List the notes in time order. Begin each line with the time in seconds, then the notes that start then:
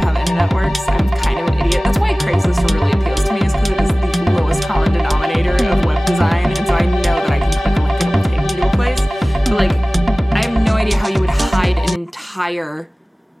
Already playing: G4 D5 A#5
0.02 kick
0.16 low woodblock
0.27 F3, closed hi-hat
0.40 G2, low woodblock
0.51 kick
0.64 A1 D3, low woodblock
0.75 closed hi-hat
0.88 G1, low woodblock
0.99 G3, kick
1.12 low woodblock
1.23 G1, closed hi-hat
1.37 low woodblock
1.48 D3, kick
1.61 G1, low woodblock
1.72 closed hi-hat
1.85 G1 G3, low woodblock
1.96 kick
2.09 low woodblock
2.20 D3, closed hi-hat
2.33 G2, low woodblock
2.44 F3, kick
2.57 G1 F3, low woodblock
2.68 G1 G3, closed hi-hat
2.82 G2, low woodblock
2.93 G3, kick
3.06 G5, low woodblock
3.17 G1, closed hi-hat
3.30 low woodblock
3.41 D3, kick
3.54 G1, low woodblock
3.65 closed hi-hat
3.78 G1 G3, low woodblock
3.90 kick
4.03 low woodblock
4.14 F3, closed hi-hat
4.27 G2, mid tom, low woodblock
4.38 kick
4.51 A1 D3, low woodblock
4.62 closed hi-hat
4.75 G1, low woodblock
4.86 G3, kick
5.00 low woodblock
5.10 G1, closed hi-hat
5.24 low woodblock
5.35 D3, kick
5.48 G1, low woodblock
5.59 closed hi-hat, mid tom
5.72 G1 G3, low woodblock
5.83 kick
5.96 low woodblock
6.07 F3, closed hi-hat
6.20 G2, mid tom, low woodblock
6.31 kick
6.45 A1 D3, mid tom, low woodblock
6.56 closed hi-hat
6.69 G1, low woodblock
6.80 G3, kick
6.93 low woodblock
7.04 G1, closed hi-hat
7.17 low woodblock
7.28 D3, kick
7.41 G1, low woodblock
7.52 closed hi-hat
7.66 G1 G3, low woodblock
7.77 kick
7.90 low woodblock
8.01 F3, closed hi-hat
8.14 G2, mid tom, low woodblock
8.25 kick
8.38 A1 D3, low woodblock
8.49 closed hi-hat
8.62 G1, low woodblock
8.73 G3, kick
8.87 low woodblock
8.98 G1, closed hi-hat
9.11 low woodblock
9.22 D3, kick
9.35 G1, low woodblock
9.46 closed hi-hat, mid tom
9.59 G1 G3, low woodblock
9.70 kick
9.83 low woodblock
9.94 G1 F3, closed hi-hat
10.07 G1, mid tom, low woodblock
10.19 kick
10.32 D3, mid tom, low woodblock
10.43 closed hi-hat
10.56 A#1, low woodblock
10.67 G3, kick, shekere
10.80 A#5, low woodblock
10.91 G1, closed hi-hat, shekere
11.04 low woodblock, shekere
11.15 D3, kick, shekere
11.28 G1, low woodblock
11.39 A#3 D4 G4, closed hi-hat, shekere
11.53 G1 G3, low woodblock, shekere
11.64 kick, shekere
11.77 low woodblock
11.87 F3, closed hi-hat, shekere